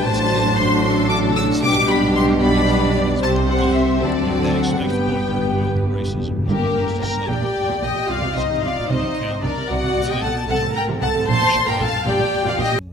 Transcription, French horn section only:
\new Staff \with { instrumentName = "French horn section" } { \clef bass \time 6/8 \key g \major \tempo 4. = 75 << { d'2.~ | d'2. | c'4. c'4. | b2~ b8 r8 |
\key c \dorian r2. | r2. | r2. | r2. | } \\ { fis2. | g2. | g4. fis4. | g2~ g8 r8 |
r2. | r2. | r2. | r2. | } >> }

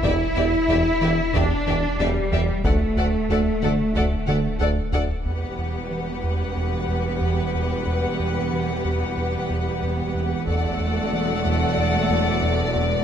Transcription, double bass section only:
\new Staff \with { instrumentName = "Double bass section" } { \clef bass \time 4/4 \key e \minor \tempo 4 = 92 e,8 e,8 e,8 e,8 e,8 e,8 e,8 e,8 | d,8 d,8 d,8 d,8 d,8 d,8 d,8 d,8 | e,,1~ | e,,1 |
e,,1 | }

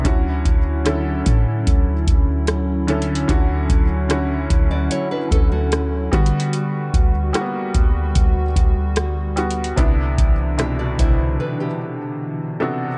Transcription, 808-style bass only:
\new Staff \with { instrumentName = "808-style bass" } { \clef bass \time 4/4 \key d \major \tempo 4 = 74 d,8 d,4 a,8 d,8 d,4. | d,8 d,4 d,8 r8 d,4 d8~ | d8 d,8 r8 d,8 d,8 d,4. | c,8 c,4 c,8 r2 | }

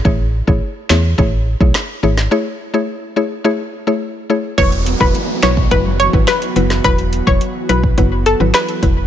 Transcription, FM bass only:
\new Staff \with { instrumentName = "FM bass" } { \clef bass \time 4/4 \key e \major \tempo 4 = 106 a,,8. a,,16 r8 e,8 a,,8. b,,16 r8 gis,,8 | r1 | e,,8. e,,16 r8 b,,8 fis,,8. gis,,16 r8 fis,,8 | e,,8. e,,16 r8 b,,8 fis,,8. gis,,16 r8 e,,8 | }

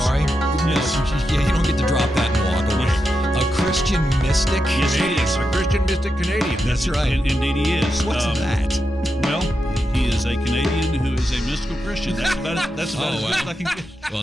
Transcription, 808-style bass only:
\new Staff \with { instrumentName = "808-style bass" } { \clef bass \time 4/4 \key cis \minor \tempo 4 = 170 cis,2 r8 e,,4.~ | e,,8 cis,4. cis,2 | cis,2 r8 e,,4.~ | e,,8 cis,4. r8 b,,4. |
cis,2 r8 e,,4.~ | e,,8 cis,4. cis,2 | cis,2 r8 e,,4.~ | e,,8 cis,4. cis,4 cis,8 cis,,8~ |
cis,,2. r4 | r1 | }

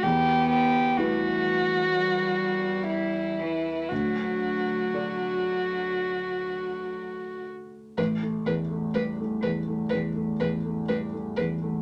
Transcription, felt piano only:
\new Staff \with { instrumentName = "Felt piano" } { \time 4/4 \key d \mixolydian \tempo 4 = 62 e,4 <g e' b'>2. | d,4 <a fis' d''>2. | a,,16 a16 e,16 a16 g16 a16 e,16 a16 e,16 a16 e,16 a16 g16 a16 e,16 a16 | }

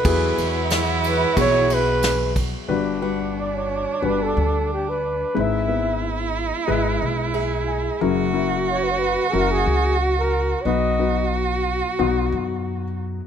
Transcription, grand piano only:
<<
  \new Staff \with { instrumentName = "Grand piano" } { \time 4/4 \key e \major \tempo 4 = 90 << { r1 | r1 | r2. e''8 gis''8 | r1 |
r1 | } \\ { <fis b e' gis'>4. r8 <fis b e' fis'>4. r8 | <g d' fis' b'>8 <g d' fis' b'>4 r8 <g d' fis' b'>4. r8 | <gis dis' e' b'>8 <gis b e' b'>4 r8 <gis e' b' dis''>4. r8 | <fis cis' e' ais'>8 <fis cis' e' ais'>4 r8 <fis cis' e' ais'>4. r8 |
<fis b dis' b'>8 <fis b dis' b'>4 r8 <fis b dis' fis'>4. r8 | } >> }
  \new Staff \with { instrumentName = "Grand piano" } { \clef bass \time 4/4 \key e \major e,1 | <g,, g,>1 | <gis,, gis,>1 | <fis,, fis,>1 |
<b,, b,>1 | }
>>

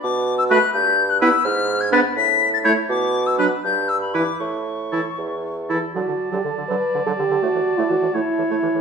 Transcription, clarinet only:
\new Staff \with { instrumentName = "Clarinet" } { \clef bass \time 6/8 \key d \major \tempo 4. = 82 r4 fis'16 r4 r16 e'16 r16 | r4 d'16 r4 r16 e'16 r16 | r4 d'16 r4 r16 e'16 r16 | r4 e'16 r4 r16 e'16 r16 |
fis16 d16 r16 fis16 d16 d16 fis16 r16 d16 fis16 d16 d16 | a16 e16 r16 a16 e16 e16 a16 r16 e16 a16 e16 e16 | }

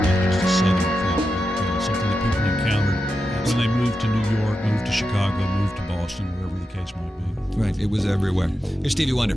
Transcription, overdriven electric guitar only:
\new Staff \with { instrumentName = "Overdriven electric guitar" } { \time 6/8 \key fis \major \tempo 4. = 52 <fis ais cis'>8 <fis ais cis'>8 <fis ais cis'>8 <fis ais cis'>4 <fis ais cis'>8 | <fis ais cis'>8 <fis ais cis'>8 <fis ais cis'>8 <fis ais cis'>4 <fis ais cis'>8 | <fis b dis'>8 <fis b dis'>8 <fis b dis'>8 <fis b dis'>4 <fis b dis'>8 | <fis b dis'>8 <fis b dis'>8 <fis b dis'>8 <fis b dis'>4 <fis b dis'>8 | }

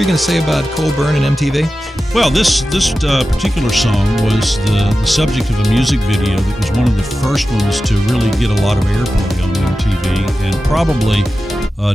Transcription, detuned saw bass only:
\new Staff \with { instrumentName = "Detuned saw bass" } { \clef bass \time 4/4 \key f \minor \tempo 4 = 123 r1 | r8 f,,16 r8. f,,16 f,,16 r8 f,,16 r8. f,,16 r16 | r8 f,,16 r8. f,,16 f,,16 r8 f,,16 r8. f,,16 r16 | r8 des,16 r8. des,16 des,16 r8 des,16 r8. des,16 r16 |
r8 c,16 r8. c,16 c,16 r8 c,16 r8. c,16 r16 | r8 f,,16 r8. f,,16 f,,16 r8 f,,16 r8. f,,16 r16 | }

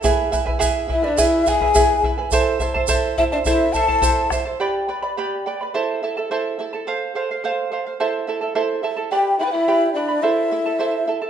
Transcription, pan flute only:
\new Staff \with { instrumentName = "Pan flute" } { \time 2/4 \key a \minor \tempo 4 = 106 r4. e'16 d'16 | e'8 gis'4 r8 | r4. e'16 d'16 | e'8 a'4 r8 |
\key g \mixolydian r2 | r2 | r2 | r2 |
g'8 e'32 b'32 e'8. d'8 | e'4. r8 | }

